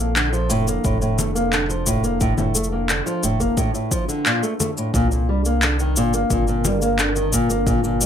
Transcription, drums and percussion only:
0.16 clap, cabasa
0.33 cabasa
0.50 cabasa
0.68 cabasa
0.84 kick, cabasa
1.02 cabasa
1.19 low conga, cabasa
1.36 cabasa
1.53 clap, cabasa
1.70 cabasa
1.87 kick, cabasa
2.04 cabasa
2.21 kick, cabasa
2.38 low conga, cabasa
2.55 cabasa
2.64 cabasa
2.89 clap, cabasa
3.07 cabasa
3.24 cabasa
3.40 kick, cabasa
3.57 kick, cabasa
3.75 cabasa
3.91 kick, cabasa
4.09 cabasa
4.26 clap, cabasa
4.43 cabasa
4.60 low conga, cabasa
4.78 cabasa
4.94 kick, cabasa
5.12 cabasa
5.45 cabasa
5.62 clap, cabasa
5.79 cabasa
5.96 cabasa
6.14 cabasa
6.30 kick, cabasa
6.48 cabasa
6.65 low conga, cabasa
6.82 cabasa
6.99 clap, cabasa
7.16 cabasa
7.33 kick, cabasa
7.50 cabasa
7.67 kick, cabasa
7.84 cabasa
8.01 cabasa

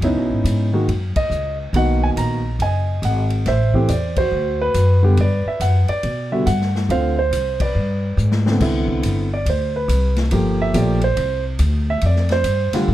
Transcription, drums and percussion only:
0.02 ride
0.45 hi-hat pedal, ride
0.89 ride
1.16 kick, ride
1.31 hi-hat pedal
1.74 ride
2.17 hi-hat pedal, ride
2.60 ride
3.03 hi-hat pedal, ride
3.30 ride
3.46 snare, ride
3.74 kick
3.88 hi-hat pedal, ride
4.16 kick, ride
4.74 hi-hat pedal, ride
5.17 ride
5.60 hi-hat pedal, ride
5.88 ride
6.03 ride
6.47 hi-hat pedal, ride
6.61 snare
6.75 snare
6.90 ride
7.32 hi-hat pedal, ride
7.60 kick, ride
8.18 hi-hat pedal
8.32 snare
8.46 snare
8.60 kick, snare, crash
8.88 kick
9.03 hi-hat pedal, ride
9.46 ride
9.89 hi-hat pedal, ride
10.16 snare, ride
10.31 ride
10.74 hi-hat pedal, ride
11.01 ride
11.17 ride
11.59 hi-hat pedal, ride
12.01 ride
12.16 snare
12.29 snare, ride
12.44 hi-hat pedal, ride
12.73 snare, ride

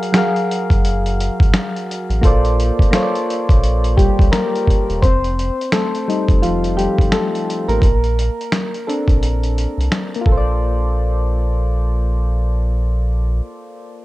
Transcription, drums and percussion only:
0.03 closed hi-hat
0.14 finger snap, snare, closed hi-hat
0.36 closed hi-hat
0.51 closed hi-hat
0.70 kick, closed hi-hat
0.85 closed hi-hat
1.06 closed hi-hat
1.20 closed hi-hat
1.40 kick, closed hi-hat
1.54 finger snap, snare, closed hi-hat
1.76 closed hi-hat
1.91 closed hi-hat
2.10 closed hi-hat
2.23 kick, closed hi-hat
2.45 closed hi-hat
2.60 closed hi-hat
2.79 kick, closed hi-hat
2.93 finger snap, snare, closed hi-hat
3.15 closed hi-hat
3.30 closed hi-hat
3.49 kick, closed hi-hat
3.64 closed hi-hat
3.84 closed hi-hat
3.98 kick, closed hi-hat
4.19 kick, closed hi-hat
4.33 finger snap, snare, closed hi-hat
4.55 closed hi-hat
4.67 kick, closed hi-hat
4.90 closed hi-hat
5.03 kick, closed hi-hat
5.24 closed hi-hat
5.39 closed hi-hat
5.61 closed hi-hat
5.72 finger snap, snare, closed hi-hat
5.95 closed hi-hat
6.10 closed hi-hat
6.29 kick, closed hi-hat
6.43 closed hi-hat
6.64 closed hi-hat
6.79 closed hi-hat
6.98 kick, closed hi-hat
7.12 finger snap, snare, closed hi-hat
7.35 closed hi-hat
7.50 closed hi-hat
7.69 closed hi-hat
7.82 kick, closed hi-hat
8.04 closed hi-hat
8.19 closed hi-hat
8.41 closed hi-hat
8.52 finger snap, snare, closed hi-hat
8.74 closed hi-hat
8.89 closed hi-hat
9.08 kick, closed hi-hat
9.23 closed hi-hat
9.44 closed hi-hat
9.58 closed hi-hat
9.81 closed hi-hat
9.92 finger snap, snare, closed hi-hat
10.14 closed hi-hat
10.26 kick

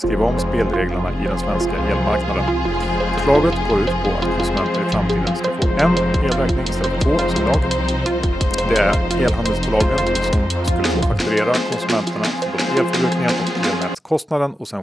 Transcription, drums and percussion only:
0.04 closed hi-hat
0.21 closed hi-hat
0.39 closed hi-hat
0.56 closed hi-hat
0.73 closed hi-hat
0.91 closed hi-hat
1.08 closed hi-hat
1.26 closed hi-hat
1.43 closed hi-hat
1.61 closed hi-hat
1.78 closed hi-hat
1.96 closed hi-hat
2.13 closed hi-hat
2.30 closed hi-hat
2.48 closed hi-hat
2.65 closed hi-hat
2.83 closed hi-hat
3.00 closed hi-hat
3.18 closed hi-hat
3.35 closed hi-hat
3.52 closed hi-hat
3.70 closed hi-hat
3.87 closed hi-hat
4.05 closed hi-hat
4.22 closed hi-hat
4.40 closed hi-hat
4.57 closed hi-hat
4.66 closed hi-hat
4.75 closed hi-hat
4.92 closed hi-hat
5.09 closed hi-hat
5.27 closed hi-hat
5.44 closed hi-hat
5.62 kick, closed hi-hat
5.79 closed hi-hat
5.97 closed hi-hat
6.14 kick, closed hi-hat
6.32 closed hi-hat
6.49 kick, closed hi-hat
6.66 closed hi-hat
6.84 closed hi-hat
7.01 kick, closed hi-hat
7.19 closed hi-hat
7.36 closed hi-hat
7.54 kick, closed hi-hat
7.71 closed hi-hat
7.89 closed hi-hat
8.06 closed hi-hat
8.23 kick, closed hi-hat
8.41 kick, closed hi-hat
8.58 closed hi-hat
8.76 closed hi-hat
8.93 kick, closed hi-hat
9.11 closed hi-hat
9.28 kick, closed hi-hat
9.46 closed hi-hat
9.63 closed hi-hat
9.80 kick, closed hi-hat
9.98 closed hi-hat
10.07 closed hi-hat
10.15 closed hi-hat
10.24 closed hi-hat
10.33 kick, closed hi-hat
10.50 closed hi-hat
10.68 kick, closed hi-hat
10.85 snare, closed hi-hat
10.94 high tom
11.03 kick, closed hi-hat
11.11 mid tom
11.20 snare, closed hi-hat, ride
11.37 closed hi-hat, ride
11.55 snare, closed hi-hat, ride
11.72 cross-stick, snare, closed hi-hat, ride
11.90 snare, closed hi-hat, ride
11.98 ride
12.07 closed hi-hat, ride
12.24 snare, closed hi-hat, ride
12.42 closed hi-hat, ride
12.59 snare, closed hi-hat, ride
12.68 snare
12.76 closed hi-hat, ride
12.94 snare, closed hi-hat, ride
13.04 ride
13.12 cross-stick, closed hi-hat, ride
13.29 snare, closed hi-hat, ride
13.38 snare, ride
13.46 snare, closed hi-hat, ride
13.55 snare, ride
13.64 snare, closed hi-hat, ride
13.73 cross-stick
13.82 closed hi-hat, open hi-hat

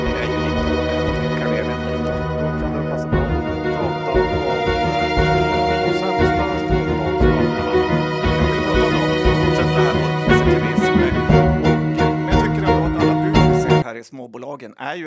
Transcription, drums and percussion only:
0.06 taiko
0.56 taiko
1.07 taiko
2.10 taiko
2.61 taiko
3.12 taiko
3.29 taiko low
4.14 taiko
4.32 taiko low
4.66 taiko
5.17 taiko
5.34 taiko low
6.19 taiko
6.36 taiko low
6.70 taiko
7.20 taiko
7.38 taiko low
8.24 taiko
8.41 taiko low
8.74 taiko
9.25 taiko
9.42 taiko low
10.28 taiko
10.44 taiko low
10.78 taiko high
10.96 taiko high
11.12 taiko low
11.29 taiko
11.47 taiko low
12.32 taiko
12.49 taiko low
12.83 taiko
13.34 taiko
13.51 taiko low

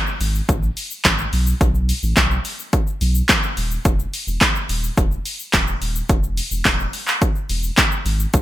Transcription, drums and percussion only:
0.07 shaker
0.21 open hi-hat, shaker
0.35 shaker
0.49 kick, closed hi-hat, shaker
0.63 shaker
0.77 open hi-hat, shaker
0.91 shaker
1.05 kick, snare, clap, closed hi-hat, shaker
1.19 shaker
1.33 open hi-hat, shaker
1.47 shaker
1.61 kick, closed hi-hat, shaker
1.75 shaker
1.89 open hi-hat, shaker
2.03 shaker
2.17 kick, snare, clap, closed hi-hat, shaker
2.31 shaker
2.45 open hi-hat, shaker
2.59 shaker
2.73 kick, closed hi-hat, shaker
2.87 shaker
3.01 open hi-hat, shaker
3.15 shaker
3.29 kick, snare, clap, closed hi-hat, shaker
3.43 shaker
3.57 open hi-hat, shaker
3.71 shaker
3.85 kick, closed hi-hat, shaker
3.99 shaker
4.14 open hi-hat, shaker
4.28 shaker
4.41 kick, snare, clap, closed hi-hat, shaker
4.55 shaker
4.69 open hi-hat, shaker
4.84 shaker
4.98 kick, closed hi-hat, shaker
5.12 shaker
5.26 open hi-hat, shaker
5.39 shaker
5.53 kick, snare, clap, closed hi-hat, shaker
5.67 shaker
5.82 open hi-hat, shaker
5.95 shaker
6.09 kick, closed hi-hat, shaker
6.23 shaker
6.37 open hi-hat, shaker
6.51 shaker
6.65 kick, snare, clap, closed hi-hat, shaker
6.79 shaker
6.93 open hi-hat, shaker
7.08 clap, shaker
7.22 kick, closed hi-hat, shaker
7.35 shaker
7.49 open hi-hat, shaker
7.63 shaker
7.77 kick, snare, clap, closed hi-hat, shaker
7.92 shaker
8.06 open hi-hat, shaker
8.20 shaker
8.34 kick, closed hi-hat, shaker

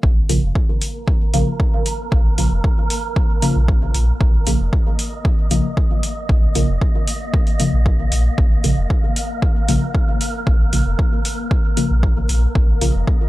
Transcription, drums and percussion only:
0.03 kick
0.29 open hi-hat
0.55 kick
0.81 open hi-hat
1.08 kick
1.34 open hi-hat
1.60 kick
1.86 open hi-hat
2.12 kick
2.38 open hi-hat
2.64 kick
2.90 open hi-hat
3.16 kick
3.42 open hi-hat
3.68 kick
3.94 open hi-hat
4.21 kick
4.47 open hi-hat
4.73 kick
4.99 open hi-hat
5.25 kick
5.51 open hi-hat
5.77 kick
6.03 open hi-hat
6.29 kick
6.55 open hi-hat
6.82 kick
7.08 open hi-hat
7.34 kick
7.47 open hi-hat
7.60 open hi-hat
7.86 kick
8.12 open hi-hat
8.38 kick
8.64 open hi-hat
8.90 kick
9.16 open hi-hat
9.42 kick
9.68 open hi-hat
9.95 kick
10.21 open hi-hat
10.47 kick
10.73 open hi-hat
10.99 kick
11.25 open hi-hat
11.51 kick
11.77 open hi-hat
12.03 kick
12.29 open hi-hat
12.55 kick
12.81 open hi-hat
13.07 kick

